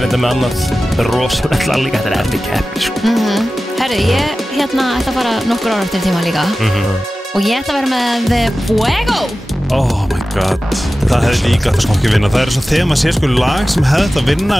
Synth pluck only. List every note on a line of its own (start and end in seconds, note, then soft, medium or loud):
0.10 0.18 F#5 medium
0.21 0.28 F#4 medium
0.31 0.38 G#5 medium
0.41 0.48 F#4 medium
0.51 0.58 F#4 medium
0.62 0.69 F#5 medium
0.72 0.79 F#4 medium
0.82 0.89 E5 medium
0.92 0.99 F#4 medium
1.02 1.09 F#4 medium
1.12 1.66 C#5 medium
1.74 1.81 C#5 medium
1.84 1.91 F#4 medium
1.94 2.01 C#5 medium
2.04 2.12 F#4 medium
2.15 2.22 F#4 medium
2.25 2.32 B4 medium
2.35 2.42 F#4 medium
2.45 2.52 G#4 medium
2.55 2.63 C#5 medium
2.66 2.73 F#4 medium
2.76 2.83 C#5 medium
2.86 2.93 F#4 medium
2.96 3.03 F#4 medium
3.07 3.14 B4 medium
3.17 3.24 F#4 medium
3.27 3.34 G#4 medium
3.37 3.44 C#5 medium
3.47 3.54 F#4 medium
3.57 3.65 C#5 medium
3.68 3.75 F#4 medium
3.78 3.85 F#4 medium
3.88 3.95 B4 medium
3.98 4.05 F#4 medium
4.09 4.16 G#4 medium
4.19 4.26 C#5 medium
4.29 4.36 F#4 medium
4.39 4.46 C#5 medium
4.49 4.56 F#4 medium
4.59 4.67 F#4 medium
4.70 4.77 B4 medium
4.80 4.87 F#4 medium
4.90 4.97 G#4 medium
5.00 5.07 C#5 loud
5.11 5.18 F#4 medium
5.21 5.28 C#5 medium
5.31 5.38 F#4 medium
5.41 5.48 C#5 loud
5.51 5.58 F#4 medium
5.61 5.69 C#5 medium
5.72 5.79 F#4 medium
5.82 5.89 C#5 loud
5.92 5.99 F#4 medium
6.02 6.09 C#5 medium
6.13 6.20 F#4 medium
6.23 6.30 C#5 loud
6.33 6.40 F#4 medium
6.43 6.50 C#5 loud
6.53 6.61 F#4 medium
6.64 6.71 C#5 loud
6.74 6.81 F#4 medium
6.84 6.91 C#5 loud
6.94 7.01 F#4 medium
7.04 7.12 C#5 loud
7.15 7.22 F#4 medium
7.25 7.32 C#5 loud
7.35 7.42 F#4 medium
7.45 7.52 C#5 loud
7.55 7.63 F#4 medium
7.66 7.73 C#5 loud
7.76 7.83 F#4 medium
7.86 7.93 C#5 loud
7.96 8.03 F#4 medium
8.06 8.14 C#5 loud
8.17 8.24 F#4 medium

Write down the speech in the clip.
að enda með annað rosalegt lag líka Þetta er erfi keppni sko. Herru, ég hérna ætla að fara nokkur ára eftir tíma líka. Og ég ætla að vera með eh, Fuego Oh my god. Er Það hefði rosalegt líka átt að fokki vinna. Það er svo þegar maður sé sko lag sem hefði þetta vinna